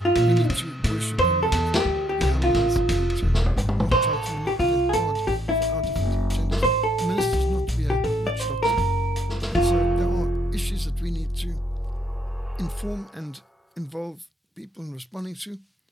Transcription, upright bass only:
Already playing: G2
0.16 A#2
0.50 C3
0.84 A2
1.18 F2
1.52 E2
1.85 D2
2.21 C2
2.55 A1
2.89 F1
3.23 E1
3.56 G#1
3.91 A1
4.60 C2
4.93 G#1
5.28 A1
5.83 F1
5.96 F#1
6.64 A1
7.19 A#1
7.33 C2
7.68 A#1
8.04 A1
8.78 F#1
9.55 F1

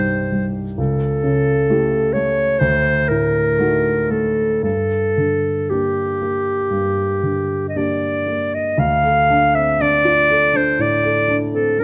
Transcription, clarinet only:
Already playing: C5
0.79 A4
2.13 C#5
2.59 C5
3.09 A#4
4.11 A4
4.64 A4
5.70 G4
7.69 D#5
7.77 D5
8.54 D#5
8.79 F5
9.55 E5
9.81 D5
10.56 C5
10.82 D5
11.54 A4
11.80 A#4

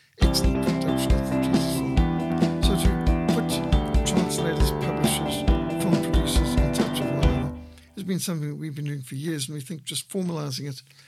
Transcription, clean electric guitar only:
0.21 G3 G4
0.44 D4
0.55 E4
0.66 C4
0.88 G4
1.10 C4
1.32 D4
1.43 E4
1.53 G4
1.75 E4
1.97 B3 G4
2.19 D4
2.41 B3
2.63 G4
2.85 B3
3.07 D4
3.29 G4
3.51 D4
3.72 A3 G4
3.94 D4
4.16 A3
4.38 G4
4.60 A3
4.82 D4
5.04 G4
5.26 D4
5.48 E3 G4
5.69 D4
5.91 B3
6.13 G4
6.35 B3
6.57 D4
6.79 G4
7.01 D4
7.22 E3 B3 D4 G4

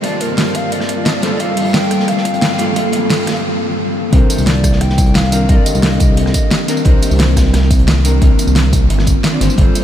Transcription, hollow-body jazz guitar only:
0.01 G3 A#3 F4
0.06 A5
1.22 G3 A#3 F4 A4
1.38 G3 A#3 F4
1.43 A4
2.58 G3 A#3 F4 A4
2.74 G3 A#3 F4
2.79 A4
4.10 D#3 C4 D4
4.15 A#4
5.31 D#3 C4 D4 A#4
5.46 D3 D#3 C4
5.51 A#4
6.67 D#3 C4 D4 A#4
6.83 D#3 C4 D4
6.88 A#4
8.03 D#3 C4 D4 A#4
8.19 D#3 C4 D4
8.24 A#4
9.31 D#3 C4 D4 D5
9.40 D#3 C4 D4 C5
9.56 G3 A#3 F4
9.60 A4

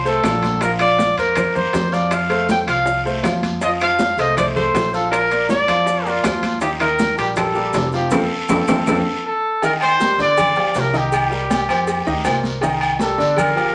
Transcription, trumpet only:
0.07 A4
0.63 A#4
0.81 D5
1.18 A#4
1.56 C5
1.93 D5
2.13 F5
2.51 G5
2.69 F5
3.63 D#5
3.83 F5
4.20 D#5
4.38 D5
4.55 C5
4.94 A4
5.11 A#4
5.50 D5
6.07 F4
6.62 G4
6.81 A#4
7.19 G4
7.38 A4
7.95 G4
8.13 A4
9.26 A4
9.64 A#4
9.83 C5
10.22 D5
10.80 A#4
10.97 G4
13.02 A4
13.39 A#4

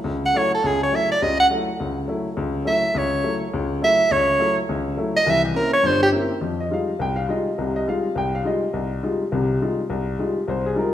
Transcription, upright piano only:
0.04 C#2
0.34 F#3 A3 E4
0.64 C#2
0.92 F#3 A3 E4
1.22 C#2 C#3
1.51 F#3 A3 E4
1.80 C#2
2.08 F#3 A3 E4
2.37 C#2
2.65 F#3 A3 E4
2.95 C#2
3.24 F#3 A3 E4
3.54 C#2
3.81 F#3 A3 E4
4.11 C#2
4.39 F#3 A3 E4
4.69 C#2
4.97 F#3 A3 E4
5.26 C2 E3
5.55 A#3 C4 C#4 E4
5.83 G1 G2
6.12 A#3 C4 C#4 E4
6.41 F2 F3
6.60 D#5
6.71 G3 G#3 D#4 F4 F5
6.99 C2 G5
7.16 F5
7.28 G3 G#3 D#4 F4 D#5
7.58 C2 C3
7.76 D#5
7.87 G3 G#3 D#4 F4 F5
8.15 C2 G5
8.35 F5
8.44 G3 G#3 D#4 F4 D#5
8.73 C2
9.03 G3 G#3 D#4 F4
9.32 C2 C3
9.61 G3 G#3 D#4 F4
9.90 C2
10.19 G3 G#3 D#4 F4
10.48 C2 C5
10.66 G#4
10.75 G3 G#3 D#4 F4 A#4

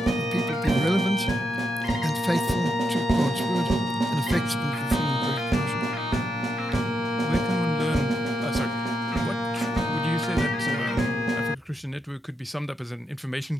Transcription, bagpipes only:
Already playing: A#2 A#3
0.07 D#5
0.49 F5 G5
0.64 G5 A#5
1.28 G#5
1.84 C6
1.89 A#5
1.95 C6
2.02 A#5
4.27 C6
4.31 A#3
4.74 D4 F4
4.92 D#4
5.38 F4
5.53 D4
5.93 D#4 F4
6.13 D4
6.58 C4
6.69 D4
6.73 A#3
9.12 A#3 C4
9.57 F4
9.62 D4
9.77 D#4
10.23 F4
10.38 G4
10.53 G#4
10.58 G4
10.74 F4
10.78 G4
10.87 A#4 C5
10.98 G#4

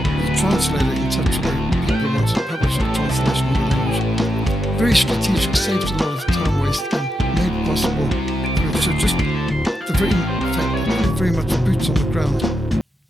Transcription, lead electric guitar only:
0.08 B4
0.39 A4
1.90 G5
2.05 C5
2.23 A4
2.35 C5
2.50 G5
2.67 C5
2.81 A4
2.96 C5
3.11 A4
5.56 G5
5.72 D5
5.87 A4
6.01 D5
6.19 G5
6.34 D5
6.48 A4
6.64 D5
6.78 G4
8.45 D6
8.76 D6
8.90 C6
9.06 D6
9.20 C6
9.35 A5
9.51 C6
9.66 A5
9.81 F5
9.97 G5
10.12 F5
10.28 C5
10.44 F5
10.58 C5
10.74 C#5

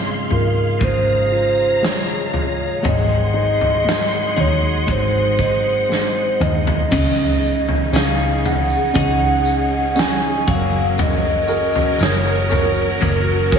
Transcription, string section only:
Already playing: G#4 F5 C6
0.82 A#5
2.85 D#5 F#5 C6
6.92 C#3 C#4 D#4 G#4
10.48 F#3 A#4
12.50 F#4

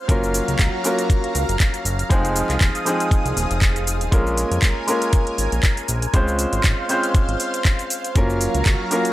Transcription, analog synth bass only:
0.09 F#1
0.48 C#2
0.59 C#2
1.35 C#2
1.49 F#1
1.85 F#1
2.10 F1
2.49 C2
2.61 D#1
3.25 C2
3.36 D#1
3.51 F1
4.01 D#1
4.12 A#1
4.51 F2
4.62 G#1
5.38 G#1
5.52 A#1
5.89 A#1
6.14 C#2
6.53 G#1
6.64 G#1
7.28 G#1
8.16 F#1
8.55 C#2
8.66 C#2

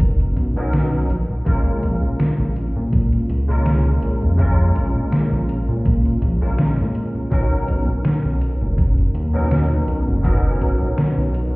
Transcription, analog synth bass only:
Already playing: F#1
0.37 B1
0.56 B1
1.10 A#1
1.83 A#1
2.39 A#1
2.76 A#2
3.29 C#2
4.03 A#1
4.22 F2
4.76 A#1
5.32 A#1
5.69 A#2
6.22 A#1
6.42 A#1
6.79 A#2
7.68 B1
8.25 B1
8.61 F#1
9.15 D#2
9.88 B1
10.08 F#1
10.61 B1
11.18 B1

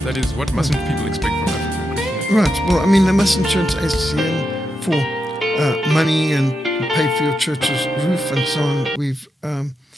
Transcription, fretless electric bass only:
Already playing: D2
0.23 D2
0.48 D2
0.73 D#2
1.22 D#2
2.45 D2
2.70 D2
2.95 D2
3.69 D2
3.93 D2

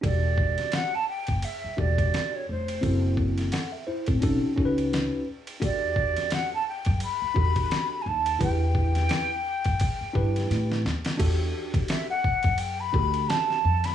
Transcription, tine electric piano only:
0.01 D4 F#4 G4 A4
1.77 D4 F#4 G4 A4
2.81 C4 E4 F#4 A4
3.53 A4 F#5
3.72 E5
3.87 E4 C5
4.07 C4 A4
4.20 C#4 D#4 F#4 A4
4.56 C#4 D#4 F#4 A4
4.65 B4
5.60 D4 F#4 G4 A4
7.34 D4 F#4 G4 A4
8.39 D4 E4 G4 B4
10.13 D4 E4 G4 B4
11.18 D4 F#4 G4 A4
12.93 D4 F#4 G4 A4

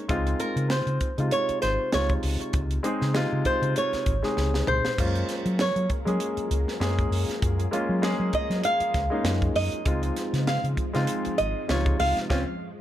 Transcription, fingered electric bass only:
0.09 C#2
0.56 C#3
0.86 C#3
1.01 muted fingered electric bass stroke
1.18 C#3
1.49 muted fingered electric bass stroke
1.63 G#1
1.94 C#2
2.24 C#2
2.40 muted fingered electric bass stroke
2.54 C#2
3.02 C#3
3.32 C#3
3.45 muted fingered electric bass stroke
3.62 C#3
3.93 muted fingered electric bass stroke
4.06 G#1
4.37 C#2
4.68 C#2
4.86 muted fingered electric bass stroke
4.98 F#2
5.46 F#3
5.76 F#3
5.90 muted fingered electric bass stroke
6.06 F#3
6.37 muted fingered electric bass stroke
6.50 C#2
6.80 F#2
7.11 F#2
7.29 muted fingered electric bass stroke
7.42 F#2
7.89 F#3
8.20 F#3
8.33 muted fingered electric bass stroke
8.50 F#3
8.80 muted fingered electric bass stroke
8.94 C#2
9.24 F#2
9.56 F#2
9.73 muted fingered electric bass stroke
9.86 C#2
10.33 C#3
10.64 C#3
10.77 muted fingered electric bass stroke
10.95 C#3
11.26 muted fingered electric bass stroke
11.39 G#1
11.69 C#2
12.00 C#2
12.17 muted fingered electric bass stroke
12.30 C#2

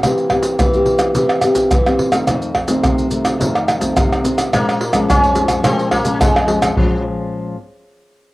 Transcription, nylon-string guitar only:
0.03 E3 A#3 C4 G4
0.31 A#3 C4 G4
0.59 E3
0.74 A#3 C4 G4
1.15 E3 A#3 C4 G4
1.43 A#3 C4 G4
1.72 E3
1.86 A#3 C4 G4
2.12 D#3 A3 C4
2.28 F2
2.68 D#3 A3 C4
2.84 C3
3.11 D#3 A3 C4
3.39 F2 D#3 A3 C4
3.80 D#3 A3 C4
3.97 C3
4.23 D#3 A3 C4
4.53 A#2 F3 G#3 C#4
4.93 F3 G#3 C#4
5.08 F2
5.34 F3 G#3 C#4
5.63 A#2 F3 G#3 C#4
6.04 F3 G#3 C#4
6.19 F2
6.47 F3 G#3 C#4
6.76 A#2 F3 G#3 C#4

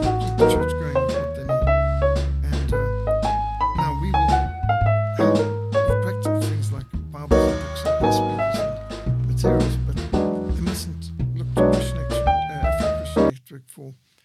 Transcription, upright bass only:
0.02 A1
0.55 D#2
1.45 C2
1.61 C#2
2.68 G#1
3.75 C#2
4.45 E2
4.63 G#2
4.81 G#2
5.88 G#2
6.77 muted upright bass stroke
6.93 D#2
8.00 G#1
9.06 B1
9.95 D#2
10.12 E2
11.19 B1
12.26 D#2

